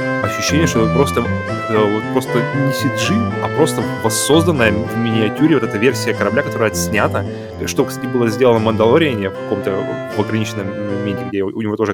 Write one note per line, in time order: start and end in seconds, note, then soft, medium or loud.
0.00 0.21 C3 medium
0.00 0.22 C3 medium
0.00 1.45 C4 medium
0.00 1.46 E4 medium
0.00 1.47 G4 medium
0.00 0.22 C5 medium
0.00 0.22 C5 loud
0.22 0.30 A2 medium
0.22 0.46 A2 medium
0.22 0.31 E5 medium
0.22 0.51 E5 loud
0.47 0.72 F2 medium
0.47 0.71 F2 medium
0.47 0.72 C5 medium
0.47 0.73 C5 loud
0.72 0.99 E2 medium
0.72 0.98 E2 medium
0.72 1.26 D5 loud
0.72 1.24 D5 loud
0.98 1.23 F2 medium
1.24 1.32 G2 medium
1.24 1.49 G2 medium
1.24 1.50 C5 loud
1.24 1.52 C5 medium
1.46 1.58 A2 medium
1.46 2.23 C4 medium
1.46 2.24 E4 medium
1.46 2.24 G4 medium
1.46 1.76 E5 loud
1.50 1.74 A2 medium
1.50 1.75 E5 loud
1.75 1.99 B2 medium
1.75 1.84 B2 medium
1.75 2.09 A4 loud
1.75 2.26 A4 medium
2.01 2.26 C3 medium
2.01 2.25 C3 medium
2.23 2.52 D3 medium
2.23 2.50 A3 medium
2.23 3.00 F4 medium
2.23 3.02 A4 medium
2.27 2.51 D3 medium
2.27 2.55 B4 loud
2.27 2.53 B4 medium
2.53 2.61 B2 medium
2.53 2.77 B2 medium
2.53 3.04 C5 medium
2.53 3.06 C5 loud
2.79 3.02 A2 medium
2.79 3.04 A2 medium
2.99 3.27 B3 medium
2.99 3.78 F4 medium
2.99 3.78 G4 medium
3.04 3.27 G2 medium
3.04 3.31 G2 medium
3.04 3.30 D5 loud
3.04 3.13 D5 medium
3.30 3.57 A2 medium
3.30 3.54 A2 medium
3.30 3.84 A4 loud
3.30 3.84 A4 medium
3.56 3.81 B2 medium
3.56 3.80 B2 medium
3.79 3.89 C3 medium
3.79 4.53 C4 medium
3.79 4.56 E4 medium
3.79 4.56 G4 medium
3.79 4.08 B4 medium
3.79 4.07 B4 medium
3.83 4.05 C3 medium
4.07 4.16 A2 medium
4.07 4.31 A2 medium
4.07 4.32 C5 loud
4.07 4.15 C5 medium
4.33 4.58 G2 medium
4.33 4.57 G2 medium
4.33 4.44 D5 loud
4.33 4.41 D5 medium
4.55 4.84 F2 medium
4.55 5.07 C4 medium
4.55 6.12 F4 medium
4.55 6.13 A4 medium
4.55 4.70 C5 loud
4.59 4.83 F2 medium
4.59 4.84 C5 medium
4.85 4.93 A2 medium
4.85 5.09 A2 medium
4.85 5.39 G4 medium
4.85 5.36 G4 medium
5.10 5.36 B2 medium
5.10 5.34 B2 medium
5.37 5.45 C3 medium
5.37 5.61 C3 medium
5.37 5.92 A4 medium
5.37 5.46 A4 medium
5.45 5.52 B4 medium
5.51 5.91 A4 medium
5.64 5.72 B2 medium
5.64 5.88 B2 medium
5.89 6.18 A2 medium
5.89 6.15 A2 medium
5.89 6.16 B4 medium
5.89 6.17 B4 medium
6.13 6.41 C4 medium
6.13 6.95 E4 medium
6.13 6.95 G4 soft
6.13 6.97 C5 medium
6.17 6.43 G2 medium
6.17 6.42 G2 medium
6.17 6.97 C5 medium
6.44 6.69 A2 medium
6.44 6.71 A2 medium
6.72 6.96 F2 medium
6.72 6.98 F2 medium
6.94 7.22 B3 soft
6.94 7.23 D4 soft
6.94 7.75 G4 soft
6.98 7.23 G2 medium
6.98 7.27 G2 medium
7.26 7.50 A2 medium
7.26 7.51 A2 medium
7.51 7.76 F2 soft
7.51 7.77 F2 medium
7.77 8.53 C3 soft
7.77 8.53 C3 medium
7.77 8.53 G4 medium
7.77 7.86 C5 medium
8.05 8.13 G4 medium
8.31 8.39 B4 medium
8.56 9.33 G2 medium
8.56 9.31 G2 soft
8.56 9.13 C4 soft
8.56 9.13 E4 soft
8.56 9.37 E4 medium
8.56 9.14 G4 soft
8.56 8.85 A4 medium
8.84 9.36 B4 medium
9.34 10.10 C3 medium
9.34 10.08 C3 soft
9.34 10.90 F4 medium
9.34 9.62 C5 medium
9.61 10.14 E5 medium
10.10 10.85 A2 soft
10.10 10.88 A2 medium
10.10 10.67 C4 soft
10.10 10.67 F4 soft
10.10 10.67 A4 soft
10.10 10.63 D5 medium
10.64 10.91 C5 medium
10.89 11.33 B2 soft
10.89 11.33 B2 medium
10.89 11.33 G4 medium
10.89 11.18 B4 medium
11.17 11.33 G4 medium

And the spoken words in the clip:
ощущение, что просто, э, вот просто не CG, а просто воссозданная в миниатюре вот эта версия корабля, которая отснята, что, кстати, было сделано в Мандалориане в каком-то в ограниченном моменте, где у него тоже